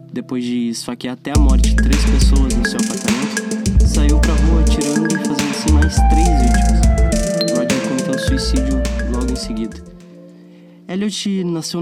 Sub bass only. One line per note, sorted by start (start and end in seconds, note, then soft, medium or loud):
1.35 2.42 A1 loud
2.50 2.60 E1 medium
3.66 4.73 A#1 loud
5.68 5.86 D2 medium
5.97 7.03 A1 loud
7.12 7.21 E1 medium
8.27 9.34 A#1 loud
9.43 9.61 F1 medium
9.72 9.81 D2 medium
9.86 9.95 F1 loud